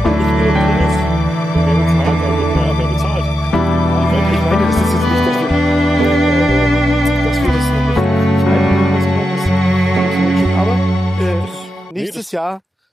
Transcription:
<<
  \new Staff \with { instrumentName = "String section" } { \time 4/4 \key e \dorian \tempo 4 = 61 << { d'''1~ | d'''1 | cis'''1 | } \\ { <a' d'' e''>2.~ <a' d'' e''>8 <b' g''>8~ | <b' g''>1 | <a' cis'' fis''>1 | } >> }
  \new Staff \with { instrumentName = "Grand piano" } { \time 4/4 \key e \dorian <a d' e'>8 <a d' g''>2 r4 <g d' e'>8~ | <g d' e'>8 <g d' g'>2 r4. | <a cis' fis'>8 <a cis' fis'>2 r4. | }
  \new Staff \with { instrumentName = "Grand piano" } { \clef bass \time 4/4 \key e \dorian a,4. r2 b,8~ | b,4 r2. | cis4. r2 r8 | }
  \new Staff \with { instrumentName = "Nylon-string guitar" } { \time 4/4 \key e \dorian <d e a d' a'>4. <a d' a'>8 <d e a d' a'>8 <a d' a'>4 <e b d' g'>8~ | <e b d' g'>2 <e b d' g'>8 <b d' g'>4. | <cis a cis' fis'>2 <fis, cis fis a cis' fis'>8 <fis a cis' fis'>4. | }
  \new Staff \with { instrumentName = "Cello" } { \clef bass \time 4/4 \key e \dorian fis4 e2~ e8 r8 | g8 a8 b8 d'2 b8 | a8 g8 fis2~ fis8 r8 | }
  \new Staff \with { instrumentName = "Fretless electric bass" } { \clef bass \time 4/4 \key e \dorian d,8. d,8 r16 e,4 d,4 e,8~ | e,8. e,8 r16 e,4 b,,4 cis,8 | fis,8. fis,8 r16 fis,4 fis,4 r8 | }
>>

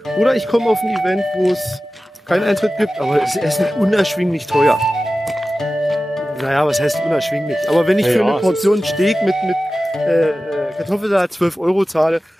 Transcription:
<<
  \new Staff \with { instrumentName = "Pan flute" } { \time 4/4 \tempo 4 = 109 d''8 r8 fis''4 d''4 r4 | d''8 e''8 fis''32 e''32 fis''8~ fis''32 e''32 d''4. r8 | a''8 a''16 fis''16 e''4 d''4. r8 | d''8 e''4 d''4 b'8 a'8. r16 |
d''8 e''16 fis''8. e''8 d''4. r8 | }
  \new Staff \with { instrumentName = "Guzheng" } { \clef bass \time 4/4 d2. r4 | d2 d8 a8 d'4 | a,2 d8 a8 d'4~ | d'8 e2. r8 |
d2 d8 a8 d'4 | }
>>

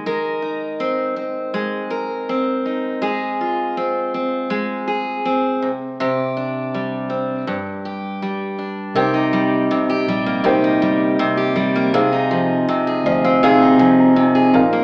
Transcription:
<<
  \new Staff \with { instrumentName = "Felt piano" } { \time 4/4 \key c \minor \tempo 4 = 81 << { r1 | r1 | r1 | r1 |
r4. ees''16 f''16 f''16 g''16 aes''16 bes''16 aes''16 aes''16 bes''8 | } \\ { r1 | r1 | r1 | <ees' bes' c'' g''>2 <ees' bes' c'' g''>2 |
<ees' aes' c'' f''>2 <ees' aes' c''>4. <ees' f' bes' f''>8 | } >> }
  \new Staff \with { instrumentName = "Steel-string acoustic guitar" } { \time 4/4 \key c \minor <aes bes'>8 ees'8 c'8 c'8 aes8 bes'8 c'8 ees'8 | <aes aes'>8 f'8 c'8 c'8 aes8 aes'8 c'8 c8 | <c g'>8 d'8 g8 c'8 g,8 g'8 g8 d'8 | <c g'>16 ees'16 g8 c16 g'16 g16 bes16 <c g'>16 ees'16 g8 c16 g'16 g16 bes16 |
<c aes'>16 ees'16 f8 c16 aes'16 f16 c'16 <c aes'>16 ees'16 f8 c16 aes'16 bes,16 bes16 | }
  \new Staff \with { instrumentName = "Fingered electric bass" } { \clef bass \time 4/4 \key c \minor r1 | r1 | r1 | c,4~ c,16 r16 bes,,4 g,,4 g,,8 |
c,4~ c,16 r16 d,4 c,4 bes,,8 | }
>>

